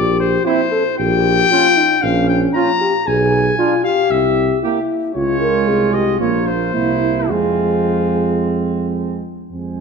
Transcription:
Already playing: tuba A#1, french horn G4, trumpet D5
0.20 trumpet C5
0.45 trombone C4, french horn E4, flugelhorn E4, trumpet C5
0.71 french horn A4
0.99 tuba A#1, french horn G4, trumpet G5
1.52 trombone C#4, french horn F4, flugelhorn F4
1.77 french horn D#4
2.03 tuba A#1, french horn C#4, trumpet F5
2.29 trumpet G5
2.54 trombone C#4, flugelhorn F4, french horn F4, trumpet A#5
2.81 french horn G4
3.07 tuba B1, french horn G#4, trumpet G#5
3.58 trombone D4, french horn F4, flugelhorn F4
3.84 french horn G4, trumpet F5
4.10 tuba C2, trumpet E5
4.62 trombone A#3, french horn E4, flugelhorn G4
5.14 tuba C#2, trombone G#3, flugelhorn F4, french horn F4, trumpet C#5
5.40 french horn A#4
5.67 tuba C2, french horn G#4
5.93 french horn G4, trumpet D#5
6.20 tuba A#1, trombone A#3, french horn F4, flugelhorn F4, trumpet C#5
6.47 trumpet C5
6.74 tuba C2, trombone A#3, french horn E4, flugelhorn E4
7.30 tuba F2, trombone G#3, flugelhorn C4, trumpet F4, french horn G#4
9.50 tuba F2, trombone G#3, french horn C4, flugelhorn G#4, trumpet C5

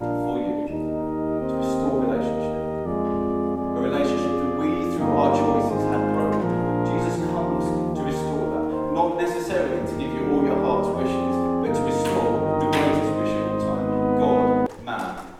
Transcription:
Already playing: tuba A#1, euphonium D4, french horn F4, flugelhorn A#4, trumpet F5
0.70 tuba D#2, euphonium D#4, french horn G4, flugelhorn A#4, trumpet D#5
1.42 euphonium C4
2.13 euphonium A#3, french horn G4, flugelhorn A#4, trumpet D#5
2.85 tuba F2, euphonium G#3, french horn F4, flugelhorn G#4, trumpet D5
3.57 euphonium G#3, french horn F4, flugelhorn G#4, trumpet D5
4.99 tuba G1, euphonium A#3, french horn D#4, flugelhorn G4, trumpet D#5
5.34 trumpet D5
5.70 tuba G#1, euphonium G#3, french horn D#4, flugelhorn F4, trumpet C5
6.43 tuba A#1, euphonium F3, french horn D4, flugelhorn G#4, trumpet A#4
7.17 tuba D#2, euphonium F3, french horn D#4, flugelhorn G4, trumpet A#4
7.94 euphonium D#3, french horn D#4, flugelhorn G4, trumpet A#4
8.33 flugelhorn A#4
8.72 flugelhorn C5
9.11 flugelhorn A#4
9.47 tuba D#2, french horn D#4, flugelhorn G4, trumpet A#4
10.19 euphonium G3
10.94 tuba F2, euphonium C4, flugelhorn G#4, french horn G#4, trumpet D5
11.66 tuba G1, euphonium A#3, french horn D#4, flugelhorn A#4, trumpet D#5
12.37 euphonium D#3
13.05 tuba G#1, flugelhorn C5
13.74 euphonium B3, flugelhorn B4

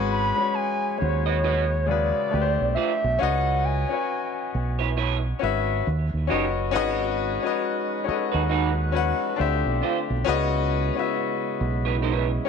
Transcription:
Already playing: fingered electric bass G#1, grand piano G#3 C#4 F#4 B4
0.12 soft synth lead B5
0.36 grand piano G#3 C#4 F#4
0.41 grand piano C#5
0.55 soft synth lead G#5
0.98 fingered electric bass D#2, grand piano G#3 C#4 F#4, soft synth lead C#5
1.03 grand piano C5
1.09 grand piano C#5
1.26 clean electric guitar F#4 B4 D#5
1.44 clean electric guitar F#4 B4 D#5
1.86 grand piano C#3 G#3 F#4, soft synth lead D5
1.91 grand piano B4
2.31 fingered electric bass D2, grand piano A3 D4 G4
2.35 grand piano B4
2.42 grand piano C5
2.61 fingered electric bass B1
2.75 clean electric guitar F4 C5 D5, soft synth lead E5
3.04 fingered electric bass B1
3.19 fingered electric bass C#2, grand piano C#4 F#4 B4, soft synth lead F#5
3.23 grand piano D#5
3.65 soft synth lead G#5
3.89 grand piano C#4 F#4 B4
3.93 grand piano C#5
4.55 fingered electric bass B1
4.79 clean electric guitar E4 B4 C#5
4.97 clean electric guitar E4 B4 C#5
5.39 fingered electric bass G#1, grand piano C#4 F#4 B4
5.44 grand piano E5
5.87 fingered electric bass D#2
6.14 fingered electric bass D#2
6.27 grand piano C#4 F#4 B4, clean electric guitar D#4 G4 C#5
6.31 fingered electric bass F#1, grand piano D#5
6.71 tonewheel organ G#3 D#4 F#4 B4, grand piano C#4 F#4 B4
6.76 fingered electric bass G#1, grand piano D#5
7.43 grand piano C#4 F#4 B4
7.47 grand piano D#5
8.04 grand piano C#4 F#4 A4
8.08 grand piano D#5, muted fingered electric bass stroke
8.14 grand piano B4
8.32 fingered electric bass D#2, clean electric guitar D#4 F#4 B4
8.49 clean electric guitar D#4 F#4 B4
8.92 grand piano C#4 F#4 B4
8.96 grand piano F#5
9.36 fingered electric bass D2, tonewheel organ D3 A3 C4 F4, grand piano D4 G4 C5
9.41 grand piano E5
9.66 fingered electric bass B1
9.82 clean electric guitar D4 F4 C5
10.10 fingered electric bass B1
10.25 fingered electric bass C#2, tonewheel organ C#3 G#3 B3 E4, grand piano C#4 F#4 B4
10.29 grand piano D#5
10.95 grand piano C#4 F#4 B4
10.99 grand piano E5
11.61 fingered electric bass B1
11.85 clean electric guitar E4 B4 C#5
12.02 clean electric guitar E4 B4 C#5
12.45 grand piano C#4

